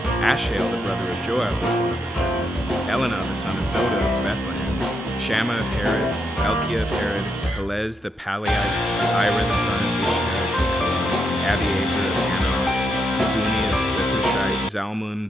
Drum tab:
CC |----------------|----------------|----------------|--------x-------|
HH |x-xxx-xxx-xxx-xx|x-xxx-xxx-xxx-xx|x-xxx-xxx-xxx-xx|x-xxx-xx--------|
SD |----o-------o---|----o-------o-o-|----o-------o-o-|----o-----------|
BD |o--o-------o----|o--o-------o--o-|---o-------o----|o--o----o-------|

CC |x---------------|----------------|----------------|
HH |-xx-x-xxx-xxxxxx|xxxxx-xxxxxxx-x-|xxx-x-xxx-xxxxxx|
SD |----o-------o-o-|----o-------o---|----o-------o---|
BD |o------oo-------|o------oo-----o-|-------oo-------|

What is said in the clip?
Asahel, the brother of Joab, was one of the thirty. Elkanah, the son of Dodo of Bethlehem, Shammah of Harod, Elika of Harod, Helez the Paltite, Ira the son of Ishka of Tekoa, Abiezer of Anath, Mebuni of the Hushathite, Zalmon